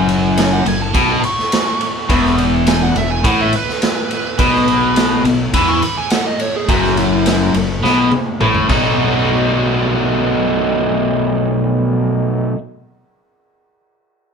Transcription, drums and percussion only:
0.09 ride
0.37 snare, ride
0.66 ride
0.94 kick, ride
1.24 ride
1.39 snare
1.52 snare, ride
1.81 ride
2.10 kick, ride
2.25 snare
2.38 ride
2.67 snare, ride
2.96 ride
3.24 kick, ride
3.53 ride
3.69 snare
3.82 snare, ride
4.11 ride
4.39 kick, ride
4.55 snare
4.68 ride
4.96 snare, ride
5.25 ride
5.54 kick, ride
5.82 ride
6.10 snare, ride
6.40 ride
6.69 kick, ride
6.84 snare
6.97 ride
7.26 snare, ride
7.54 ride
7.84 snare
8.11 high tom
8.41 mid tom
8.55 mid tom
8.69 kick, crash

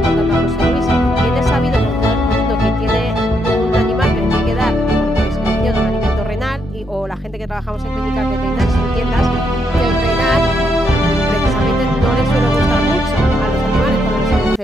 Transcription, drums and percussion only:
0.60 taiko
1.03 taiko
1.46 taiko
1.74 taiko
2.17 taiko
2.88 taiko
3.31 taiko
3.74 taiko
4.02 taiko
4.45 taiko
5.17 taiko
5.60 taiko
6.03 taiko
8.60 taiko
9.17 taiko
9.74 taiko
10.31 taiko
10.89 taiko
11.45 taiko
11.60 taiko mid
11.88 taiko mid
12.03 taiko
12.46 taiko mid
12.60 taiko
13.17 taiko
13.74 taiko
13.89 taiko mid
14.18 taiko mid
14.32 taiko

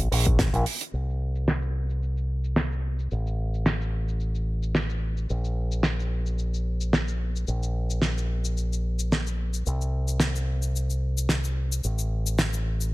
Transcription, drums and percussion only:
0.12 open hi-hat
0.25 kick, closed hi-hat
0.39 kick, snare, closed hi-hat
0.54 closed hi-hat
0.66 open hi-hat
0.81 closed hi-hat
0.94 cabasa
1.10 cabasa
1.35 cabasa
1.48 snare, cabasa
1.62 cabasa
1.90 cabasa
2.03 cabasa
2.17 cabasa
2.44 cabasa
2.56 snare, cabasa
2.72 cabasa
2.99 cabasa
3.11 cabasa
3.27 cabasa
3.54 cabasa
3.66 snare, cabasa
3.82 cabasa
4.08 cabasa
4.20 cabasa
4.35 cabasa
4.63 cabasa
4.75 snare, cabasa
4.90 cabasa
5.17 cabasa
5.30 cabasa
5.45 cabasa
5.72 cabasa
5.83 snare, cabasa
6.00 cabasa
6.26 cabasa
6.38 cabasa
6.54 cabasa
6.81 cabasa
6.93 snare, cabasa
7.08 cabasa
7.36 cabasa
7.48 cabasa
7.63 cabasa
7.90 cabasa
8.02 snare, cabasa
8.18 cabasa
8.45 cabasa
8.57 cabasa
8.73 cabasa
8.99 cabasa
9.12 snare, cabasa
9.27 cabasa
9.54 cabasa
9.66 cabasa
9.81 cabasa
10.08 cabasa
10.20 snare, cabasa
10.36 cabasa
10.62 cabasa
10.76 cabasa
10.90 cabasa
11.18 cabasa
11.29 snare, cabasa
11.44 cabasa
11.72 cabasa
11.84 cabasa
11.99 cabasa
12.26 cabasa
12.38 snare, cabasa
12.53 cabasa
12.81 cabasa

